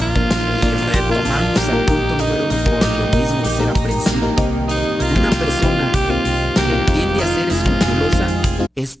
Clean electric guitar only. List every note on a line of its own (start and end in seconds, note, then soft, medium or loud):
0.00 1.87 F3 medium
0.00 1.56 A#3 medium
0.31 0.93 F4 medium
0.62 1.24 D4 medium
0.94 1.94 F4 medium
1.25 1.94 D4 medium
1.56 2.50 A#3 medium
1.88 2.19 D#3 medium
2.19 4.37 D#3 medium
2.50 4.05 A#3 medium
2.81 3.43 G4 medium
3.13 3.74 D#4 medium
3.43 5.30 G4 medium
3.75 5.61 D#4 medium
4.06 4.99 A#3 medium
4.37 4.68 D#3 medium
4.68 6.87 D#3 medium
4.99 6.55 A#3 medium
5.31 5.92 G4 medium
5.62 6.24 C4 medium
5.93 6.94 G4 medium
6.25 8.12 C4 medium
6.56 6.94 A#3 medium
6.87 7.17 D#3 medium
7.18 8.67 D#3 medium
7.50 8.67 G#3 medium
7.81 8.42 G#4 medium
8.12 8.67 C4 medium
8.43 8.67 G#4 medium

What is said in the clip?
Y retomamos al punto número uno por lo mismo de ser aprensiva. Una persona que tiende a ser escrupulosa es